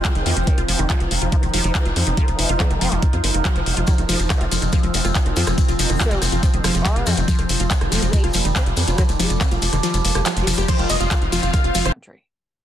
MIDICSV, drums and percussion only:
0, 0, Header, 1, 2, 480
1, 0, Start_track
1, 0, Tempo, 425532
1, 532, Time_signature, 4, 2, 24, 8
1, 13451, End_track
2, 0, Start_track
2, 0, Title_t, "Drums"
2, 52, Note_on_c, 9, 36, 123
2, 52, Note_on_c, 9, 39, 127
2, 52, Note_on_c, 9, 42, 82
2, 165, Note_off_c, 9, 36, 0
2, 165, Note_off_c, 9, 39, 0
2, 165, Note_off_c, 9, 42, 0
2, 172, Note_on_c, 9, 42, 56
2, 285, Note_off_c, 9, 42, 0
2, 292, Note_on_c, 9, 46, 95
2, 405, Note_off_c, 9, 46, 0
2, 412, Note_on_c, 9, 42, 59
2, 525, Note_off_c, 9, 42, 0
2, 532, Note_on_c, 9, 36, 116
2, 532, Note_on_c, 9, 42, 74
2, 645, Note_off_c, 9, 36, 0
2, 645, Note_off_c, 9, 42, 0
2, 652, Note_on_c, 9, 42, 53
2, 765, Note_off_c, 9, 42, 0
2, 772, Note_on_c, 9, 46, 109
2, 885, Note_off_c, 9, 46, 0
2, 892, Note_on_c, 9, 42, 51
2, 1005, Note_off_c, 9, 42, 0
2, 1012, Note_on_c, 9, 36, 124
2, 1012, Note_on_c, 9, 39, 121
2, 1012, Note_on_c, 9, 42, 79
2, 1125, Note_off_c, 9, 36, 0
2, 1125, Note_off_c, 9, 39, 0
2, 1125, Note_off_c, 9, 42, 0
2, 1132, Note_on_c, 9, 42, 51
2, 1245, Note_off_c, 9, 42, 0
2, 1252, Note_on_c, 9, 46, 99
2, 1365, Note_off_c, 9, 46, 0
2, 1372, Note_on_c, 9, 42, 50
2, 1485, Note_off_c, 9, 42, 0
2, 1492, Note_on_c, 9, 36, 127
2, 1492, Note_on_c, 9, 42, 77
2, 1605, Note_off_c, 9, 36, 0
2, 1605, Note_off_c, 9, 42, 0
2, 1612, Note_on_c, 9, 42, 47
2, 1725, Note_off_c, 9, 42, 0
2, 1732, Note_on_c, 9, 46, 114
2, 1845, Note_off_c, 9, 46, 0
2, 1852, Note_on_c, 9, 42, 54
2, 1965, Note_off_c, 9, 42, 0
2, 1972, Note_on_c, 9, 36, 127
2, 1972, Note_on_c, 9, 39, 121
2, 1972, Note_on_c, 9, 42, 81
2, 2085, Note_off_c, 9, 36, 0
2, 2085, Note_off_c, 9, 39, 0
2, 2085, Note_off_c, 9, 42, 0
2, 2092, Note_on_c, 9, 42, 53
2, 2205, Note_off_c, 9, 42, 0
2, 2212, Note_on_c, 9, 46, 97
2, 2325, Note_off_c, 9, 46, 0
2, 2332, Note_on_c, 9, 42, 59
2, 2445, Note_off_c, 9, 42, 0
2, 2452, Note_on_c, 9, 36, 124
2, 2452, Note_on_c, 9, 42, 74
2, 2565, Note_off_c, 9, 36, 0
2, 2565, Note_off_c, 9, 42, 0
2, 2572, Note_on_c, 9, 42, 51
2, 2685, Note_off_c, 9, 42, 0
2, 2692, Note_on_c, 9, 46, 113
2, 2805, Note_off_c, 9, 46, 0
2, 2812, Note_on_c, 9, 42, 50
2, 2925, Note_off_c, 9, 42, 0
2, 2932, Note_on_c, 9, 36, 123
2, 2932, Note_on_c, 9, 39, 123
2, 2932, Note_on_c, 9, 42, 75
2, 3045, Note_off_c, 9, 36, 0
2, 3045, Note_off_c, 9, 39, 0
2, 3045, Note_off_c, 9, 42, 0
2, 3052, Note_on_c, 9, 42, 47
2, 3165, Note_off_c, 9, 42, 0
2, 3172, Note_on_c, 9, 46, 99
2, 3285, Note_off_c, 9, 46, 0
2, 3292, Note_on_c, 9, 42, 50
2, 3405, Note_off_c, 9, 42, 0
2, 3412, Note_on_c, 9, 36, 125
2, 3412, Note_on_c, 9, 42, 74
2, 3525, Note_off_c, 9, 36, 0
2, 3525, Note_off_c, 9, 42, 0
2, 3532, Note_on_c, 9, 42, 46
2, 3645, Note_off_c, 9, 42, 0
2, 3652, Note_on_c, 9, 46, 112
2, 3765, Note_off_c, 9, 46, 0
2, 3772, Note_on_c, 9, 42, 51
2, 3885, Note_off_c, 9, 42, 0
2, 3892, Note_on_c, 9, 36, 123
2, 3892, Note_on_c, 9, 39, 118
2, 3892, Note_on_c, 9, 42, 75
2, 4005, Note_off_c, 9, 36, 0
2, 4005, Note_off_c, 9, 39, 0
2, 4005, Note_off_c, 9, 42, 0
2, 4012, Note_on_c, 9, 42, 52
2, 4125, Note_off_c, 9, 42, 0
2, 4132, Note_on_c, 9, 46, 95
2, 4245, Note_off_c, 9, 46, 0
2, 4252, Note_on_c, 9, 42, 56
2, 4363, Note_on_c, 9, 70, 51
2, 4365, Note_off_c, 9, 42, 0
2, 4372, Note_on_c, 9, 36, 118
2, 4372, Note_on_c, 9, 37, 41
2, 4372, Note_on_c, 9, 42, 72
2, 4476, Note_off_c, 9, 70, 0
2, 4485, Note_off_c, 9, 36, 0
2, 4485, Note_off_c, 9, 37, 0
2, 4485, Note_off_c, 9, 42, 0
2, 4492, Note_on_c, 9, 42, 52
2, 4605, Note_off_c, 9, 42, 0
2, 4612, Note_on_c, 9, 46, 108
2, 4614, Note_on_c, 9, 70, 87
2, 4725, Note_off_c, 9, 46, 0
2, 4727, Note_off_c, 9, 70, 0
2, 4732, Note_on_c, 9, 42, 50
2, 4736, Note_on_c, 9, 70, 36
2, 4845, Note_off_c, 9, 42, 0
2, 4849, Note_off_c, 9, 70, 0
2, 4852, Note_on_c, 9, 36, 121
2, 4852, Note_on_c, 9, 37, 85
2, 4852, Note_on_c, 9, 39, 115
2, 4852, Note_on_c, 9, 42, 77
2, 4857, Note_on_c, 9, 70, 51
2, 4965, Note_off_c, 9, 36, 0
2, 4965, Note_off_c, 9, 37, 0
2, 4965, Note_off_c, 9, 39, 0
2, 4965, Note_off_c, 9, 42, 0
2, 4970, Note_off_c, 9, 70, 0
2, 4973, Note_on_c, 9, 42, 50
2, 5085, Note_off_c, 9, 42, 0
2, 5092, Note_on_c, 9, 46, 97
2, 5097, Note_on_c, 9, 70, 93
2, 5205, Note_off_c, 9, 46, 0
2, 5209, Note_off_c, 9, 70, 0
2, 5210, Note_on_c, 9, 70, 41
2, 5212, Note_on_c, 9, 42, 49
2, 5323, Note_off_c, 9, 70, 0
2, 5325, Note_off_c, 9, 42, 0
2, 5328, Note_on_c, 9, 70, 56
2, 5332, Note_on_c, 9, 36, 119
2, 5333, Note_on_c, 9, 37, 42
2, 5333, Note_on_c, 9, 42, 78
2, 5441, Note_off_c, 9, 70, 0
2, 5445, Note_off_c, 9, 36, 0
2, 5446, Note_off_c, 9, 37, 0
2, 5446, Note_off_c, 9, 42, 0
2, 5453, Note_on_c, 9, 42, 49
2, 5566, Note_off_c, 9, 42, 0
2, 5573, Note_on_c, 9, 46, 109
2, 5573, Note_on_c, 9, 70, 98
2, 5685, Note_off_c, 9, 46, 0
2, 5686, Note_off_c, 9, 70, 0
2, 5693, Note_on_c, 9, 37, 41
2, 5693, Note_on_c, 9, 42, 52
2, 5693, Note_on_c, 9, 70, 40
2, 5806, Note_off_c, 9, 37, 0
2, 5806, Note_off_c, 9, 42, 0
2, 5806, Note_off_c, 9, 70, 0
2, 5812, Note_on_c, 9, 36, 119
2, 5813, Note_on_c, 9, 39, 117
2, 5813, Note_on_c, 9, 42, 77
2, 5813, Note_on_c, 9, 70, 51
2, 5925, Note_off_c, 9, 36, 0
2, 5925, Note_off_c, 9, 39, 0
2, 5925, Note_off_c, 9, 42, 0
2, 5926, Note_off_c, 9, 70, 0
2, 5932, Note_on_c, 9, 42, 53
2, 6045, Note_off_c, 9, 42, 0
2, 6048, Note_on_c, 9, 70, 97
2, 6053, Note_on_c, 9, 46, 98
2, 6161, Note_off_c, 9, 70, 0
2, 6165, Note_off_c, 9, 46, 0
2, 6168, Note_on_c, 9, 70, 40
2, 6173, Note_on_c, 9, 37, 81
2, 6173, Note_on_c, 9, 42, 57
2, 6281, Note_off_c, 9, 70, 0
2, 6285, Note_off_c, 9, 37, 0
2, 6285, Note_off_c, 9, 42, 0
2, 6292, Note_on_c, 9, 36, 114
2, 6293, Note_on_c, 9, 42, 79
2, 6295, Note_on_c, 9, 70, 51
2, 6405, Note_off_c, 9, 36, 0
2, 6405, Note_off_c, 9, 42, 0
2, 6408, Note_off_c, 9, 70, 0
2, 6413, Note_on_c, 9, 42, 55
2, 6416, Note_on_c, 9, 70, 36
2, 6525, Note_off_c, 9, 42, 0
2, 6528, Note_off_c, 9, 70, 0
2, 6532, Note_on_c, 9, 46, 102
2, 6534, Note_on_c, 9, 70, 87
2, 6645, Note_off_c, 9, 46, 0
2, 6645, Note_off_c, 9, 70, 0
2, 6645, Note_on_c, 9, 70, 37
2, 6653, Note_on_c, 9, 37, 41
2, 6653, Note_on_c, 9, 42, 50
2, 6758, Note_off_c, 9, 70, 0
2, 6766, Note_off_c, 9, 37, 0
2, 6766, Note_off_c, 9, 42, 0
2, 6772, Note_on_c, 9, 36, 115
2, 6773, Note_on_c, 9, 39, 117
2, 6773, Note_on_c, 9, 42, 80
2, 6780, Note_on_c, 9, 70, 55
2, 6885, Note_off_c, 9, 36, 0
2, 6885, Note_off_c, 9, 39, 0
2, 6885, Note_off_c, 9, 42, 0
2, 6892, Note_off_c, 9, 70, 0
2, 6892, Note_on_c, 9, 42, 54
2, 6892, Note_on_c, 9, 70, 33
2, 7004, Note_off_c, 9, 70, 0
2, 7005, Note_off_c, 9, 42, 0
2, 7013, Note_on_c, 9, 37, 43
2, 7013, Note_on_c, 9, 46, 90
2, 7017, Note_on_c, 9, 70, 88
2, 7125, Note_off_c, 9, 37, 0
2, 7125, Note_off_c, 9, 46, 0
2, 7130, Note_off_c, 9, 70, 0
2, 7132, Note_on_c, 9, 42, 52
2, 7139, Note_on_c, 9, 70, 37
2, 7245, Note_off_c, 9, 42, 0
2, 7252, Note_off_c, 9, 70, 0
2, 7252, Note_on_c, 9, 36, 116
2, 7253, Note_on_c, 9, 42, 78
2, 7257, Note_on_c, 9, 70, 46
2, 7365, Note_off_c, 9, 36, 0
2, 7365, Note_off_c, 9, 42, 0
2, 7369, Note_off_c, 9, 70, 0
2, 7372, Note_on_c, 9, 42, 49
2, 7485, Note_off_c, 9, 42, 0
2, 7492, Note_on_c, 9, 37, 85
2, 7492, Note_on_c, 9, 46, 106
2, 7492, Note_on_c, 9, 70, 92
2, 7605, Note_off_c, 9, 37, 0
2, 7605, Note_off_c, 9, 46, 0
2, 7605, Note_off_c, 9, 70, 0
2, 7605, Note_on_c, 9, 70, 41
2, 7612, Note_on_c, 9, 42, 53
2, 7717, Note_off_c, 9, 70, 0
2, 7725, Note_off_c, 9, 42, 0
2, 7732, Note_on_c, 9, 36, 111
2, 7732, Note_on_c, 9, 39, 111
2, 7732, Note_on_c, 9, 42, 81
2, 7734, Note_on_c, 9, 70, 51
2, 7845, Note_off_c, 9, 36, 0
2, 7845, Note_off_c, 9, 39, 0
2, 7845, Note_off_c, 9, 42, 0
2, 7846, Note_off_c, 9, 70, 0
2, 7853, Note_on_c, 9, 42, 53
2, 7965, Note_off_c, 9, 42, 0
2, 7967, Note_on_c, 9, 70, 83
2, 7972, Note_on_c, 9, 37, 42
2, 7972, Note_on_c, 9, 46, 87
2, 8080, Note_off_c, 9, 70, 0
2, 8085, Note_off_c, 9, 37, 0
2, 8085, Note_off_c, 9, 46, 0
2, 8091, Note_on_c, 9, 70, 36
2, 8092, Note_on_c, 9, 42, 60
2, 8204, Note_off_c, 9, 70, 0
2, 8205, Note_off_c, 9, 42, 0
2, 8212, Note_on_c, 9, 36, 109
2, 8213, Note_on_c, 9, 42, 80
2, 8217, Note_on_c, 9, 70, 55
2, 8325, Note_off_c, 9, 36, 0
2, 8325, Note_off_c, 9, 42, 0
2, 8330, Note_off_c, 9, 70, 0
2, 8333, Note_on_c, 9, 37, 42
2, 8333, Note_on_c, 9, 42, 56
2, 8445, Note_off_c, 9, 37, 0
2, 8445, Note_off_c, 9, 42, 0
2, 8452, Note_on_c, 9, 46, 104
2, 8452, Note_on_c, 9, 70, 84
2, 8565, Note_off_c, 9, 46, 0
2, 8565, Note_off_c, 9, 70, 0
2, 8572, Note_on_c, 9, 42, 54
2, 8572, Note_on_c, 9, 70, 34
2, 8684, Note_off_c, 9, 70, 0
2, 8685, Note_off_c, 9, 42, 0
2, 8692, Note_on_c, 9, 36, 115
2, 8692, Note_on_c, 9, 39, 122
2, 8692, Note_on_c, 9, 42, 87
2, 8698, Note_on_c, 9, 70, 59
2, 8805, Note_off_c, 9, 36, 0
2, 8805, Note_off_c, 9, 39, 0
2, 8805, Note_off_c, 9, 42, 0
2, 8810, Note_off_c, 9, 70, 0
2, 8812, Note_on_c, 9, 37, 80
2, 8812, Note_on_c, 9, 42, 52
2, 8925, Note_off_c, 9, 37, 0
2, 8925, Note_off_c, 9, 42, 0
2, 8932, Note_on_c, 9, 46, 90
2, 8934, Note_on_c, 9, 70, 95
2, 9045, Note_off_c, 9, 46, 0
2, 9046, Note_off_c, 9, 70, 0
2, 9051, Note_on_c, 9, 70, 36
2, 9052, Note_on_c, 9, 42, 53
2, 9164, Note_off_c, 9, 70, 0
2, 9165, Note_off_c, 9, 42, 0
2, 9171, Note_on_c, 9, 70, 46
2, 9172, Note_on_c, 9, 36, 114
2, 9172, Note_on_c, 9, 42, 85
2, 9284, Note_off_c, 9, 70, 0
2, 9285, Note_off_c, 9, 36, 0
2, 9285, Note_off_c, 9, 42, 0
2, 9292, Note_on_c, 9, 37, 39
2, 9292, Note_on_c, 9, 42, 53
2, 9400, Note_on_c, 9, 70, 84
2, 9405, Note_off_c, 9, 37, 0
2, 9405, Note_off_c, 9, 42, 0
2, 9412, Note_on_c, 9, 46, 102
2, 9513, Note_off_c, 9, 70, 0
2, 9525, Note_off_c, 9, 46, 0
2, 9532, Note_on_c, 9, 42, 55
2, 9535, Note_on_c, 9, 70, 36
2, 9645, Note_off_c, 9, 42, 0
2, 9648, Note_off_c, 9, 70, 0
2, 9652, Note_on_c, 9, 36, 113
2, 9652, Note_on_c, 9, 37, 42
2, 9652, Note_on_c, 9, 39, 118
2, 9652, Note_on_c, 9, 42, 84
2, 9657, Note_on_c, 9, 70, 55
2, 9765, Note_off_c, 9, 36, 0
2, 9765, Note_off_c, 9, 37, 0
2, 9765, Note_off_c, 9, 39, 0
2, 9765, Note_off_c, 9, 42, 0
2, 9770, Note_off_c, 9, 70, 0
2, 9772, Note_on_c, 9, 42, 58
2, 9885, Note_off_c, 9, 42, 0
2, 9888, Note_on_c, 9, 70, 82
2, 9892, Note_on_c, 9, 46, 92
2, 10001, Note_off_c, 9, 70, 0
2, 10005, Note_off_c, 9, 46, 0
2, 10011, Note_on_c, 9, 70, 37
2, 10012, Note_on_c, 9, 42, 61
2, 10124, Note_off_c, 9, 70, 0
2, 10125, Note_off_c, 9, 42, 0
2, 10128, Note_on_c, 9, 70, 52
2, 10132, Note_on_c, 9, 36, 116
2, 10132, Note_on_c, 9, 37, 77
2, 10132, Note_on_c, 9, 42, 83
2, 10241, Note_off_c, 9, 70, 0
2, 10245, Note_off_c, 9, 36, 0
2, 10245, Note_off_c, 9, 37, 0
2, 10245, Note_off_c, 9, 42, 0
2, 10251, Note_on_c, 9, 70, 35
2, 10252, Note_on_c, 9, 42, 59
2, 10363, Note_off_c, 9, 70, 0
2, 10365, Note_off_c, 9, 42, 0
2, 10372, Note_on_c, 9, 46, 103
2, 10375, Note_on_c, 9, 70, 85
2, 10485, Note_off_c, 9, 46, 0
2, 10488, Note_off_c, 9, 70, 0
2, 10489, Note_on_c, 9, 70, 39
2, 10492, Note_on_c, 9, 42, 55
2, 10602, Note_off_c, 9, 70, 0
2, 10605, Note_off_c, 9, 42, 0
2, 10612, Note_on_c, 9, 36, 116
2, 10612, Note_on_c, 9, 37, 41
2, 10612, Note_on_c, 9, 39, 121
2, 10612, Note_on_c, 9, 42, 88
2, 10621, Note_on_c, 9, 70, 59
2, 10725, Note_off_c, 9, 36, 0
2, 10725, Note_off_c, 9, 37, 0
2, 10725, Note_off_c, 9, 39, 0
2, 10725, Note_off_c, 9, 42, 0
2, 10730, Note_off_c, 9, 70, 0
2, 10730, Note_on_c, 9, 70, 38
2, 10732, Note_on_c, 9, 42, 55
2, 10843, Note_off_c, 9, 70, 0
2, 10845, Note_off_c, 9, 42, 0
2, 10850, Note_on_c, 9, 70, 92
2, 10852, Note_on_c, 9, 46, 92
2, 10963, Note_off_c, 9, 70, 0
2, 10965, Note_off_c, 9, 46, 0
2, 10970, Note_on_c, 9, 70, 36
2, 10972, Note_on_c, 9, 37, 39
2, 10972, Note_on_c, 9, 42, 55
2, 11082, Note_off_c, 9, 70, 0
2, 11085, Note_off_c, 9, 37, 0
2, 11085, Note_off_c, 9, 42, 0
2, 11091, Note_on_c, 9, 70, 48
2, 11092, Note_on_c, 9, 42, 87
2, 11204, Note_off_c, 9, 70, 0
2, 11205, Note_off_c, 9, 42, 0
2, 11209, Note_on_c, 9, 70, 37
2, 11212, Note_on_c, 9, 42, 53
2, 11322, Note_off_c, 9, 70, 0
2, 11325, Note_off_c, 9, 42, 0
2, 11332, Note_on_c, 9, 46, 105
2, 11334, Note_on_c, 9, 70, 94
2, 11445, Note_off_c, 9, 46, 0
2, 11447, Note_off_c, 9, 70, 0
2, 11450, Note_on_c, 9, 70, 36
2, 11452, Note_on_c, 9, 37, 78
2, 11452, Note_on_c, 9, 42, 57
2, 11563, Note_off_c, 9, 70, 0
2, 11565, Note_off_c, 9, 37, 0
2, 11565, Note_off_c, 9, 42, 0
2, 11565, Note_on_c, 9, 70, 58
2, 11572, Note_on_c, 9, 39, 122
2, 11572, Note_on_c, 9, 42, 86
2, 11678, Note_off_c, 9, 70, 0
2, 11685, Note_off_c, 9, 39, 0
2, 11685, Note_off_c, 9, 42, 0
2, 11692, Note_on_c, 9, 42, 59
2, 11694, Note_on_c, 9, 70, 38
2, 11805, Note_off_c, 9, 42, 0
2, 11807, Note_off_c, 9, 70, 0
2, 11812, Note_on_c, 9, 46, 92
2, 11817, Note_on_c, 9, 70, 92
2, 11925, Note_off_c, 9, 46, 0
2, 11930, Note_off_c, 9, 70, 0
2, 11932, Note_on_c, 9, 37, 39
2, 11932, Note_on_c, 9, 42, 65
2, 11941, Note_on_c, 9, 70, 42
2, 12045, Note_off_c, 9, 37, 0
2, 12045, Note_off_c, 9, 42, 0
2, 12050, Note_off_c, 9, 70, 0
2, 12050, Note_on_c, 9, 70, 54
2, 12052, Note_on_c, 9, 36, 117
2, 12052, Note_on_c, 9, 37, 38
2, 12052, Note_on_c, 9, 42, 94
2, 12052, Note_on_c, 9, 49, 105
2, 12162, Note_off_c, 9, 70, 0
2, 12165, Note_off_c, 9, 36, 0
2, 12165, Note_off_c, 9, 37, 0
2, 12165, Note_off_c, 9, 42, 0
2, 12165, Note_off_c, 9, 49, 0
2, 12172, Note_on_c, 9, 42, 43
2, 12285, Note_off_c, 9, 42, 0
2, 12289, Note_on_c, 9, 70, 96
2, 12292, Note_on_c, 9, 46, 107
2, 12402, Note_off_c, 9, 70, 0
2, 12405, Note_off_c, 9, 46, 0
2, 12411, Note_on_c, 9, 70, 38
2, 12412, Note_on_c, 9, 42, 42
2, 12524, Note_off_c, 9, 70, 0
2, 12525, Note_off_c, 9, 42, 0
2, 12528, Note_on_c, 9, 70, 62
2, 12532, Note_on_c, 9, 36, 124
2, 12532, Note_on_c, 9, 37, 76
2, 12532, Note_on_c, 9, 39, 127
2, 12532, Note_on_c, 9, 42, 101
2, 12641, Note_off_c, 9, 70, 0
2, 12645, Note_off_c, 9, 36, 0
2, 12645, Note_off_c, 9, 37, 0
2, 12645, Note_off_c, 9, 39, 0
2, 12645, Note_off_c, 9, 42, 0
2, 12652, Note_on_c, 9, 42, 42
2, 12765, Note_off_c, 9, 42, 0
2, 12772, Note_on_c, 9, 46, 93
2, 12776, Note_on_c, 9, 70, 102
2, 12885, Note_off_c, 9, 46, 0
2, 12889, Note_off_c, 9, 70, 0
2, 12891, Note_on_c, 9, 70, 45
2, 12892, Note_on_c, 9, 42, 40
2, 13003, Note_off_c, 9, 70, 0
2, 13005, Note_off_c, 9, 42, 0
2, 13012, Note_on_c, 9, 36, 118
2, 13012, Note_on_c, 9, 37, 40
2, 13012, Note_on_c, 9, 42, 101
2, 13015, Note_on_c, 9, 70, 47
2, 13125, Note_off_c, 9, 36, 0
2, 13125, Note_off_c, 9, 37, 0
2, 13125, Note_off_c, 9, 42, 0
2, 13128, Note_off_c, 9, 70, 0
2, 13132, Note_on_c, 9, 42, 39
2, 13245, Note_off_c, 9, 42, 0
2, 13250, Note_on_c, 9, 70, 105
2, 13252, Note_on_c, 9, 46, 112
2, 13363, Note_off_c, 9, 70, 0
2, 13365, Note_off_c, 9, 46, 0
2, 13372, Note_on_c, 9, 37, 39
2, 13372, Note_on_c, 9, 42, 43
2, 13374, Note_on_c, 9, 70, 36
2, 13451, Note_off_c, 9, 37, 0
2, 13451, Note_off_c, 9, 42, 0
2, 13451, Note_off_c, 9, 70, 0
2, 13451, End_track
0, 0, End_of_file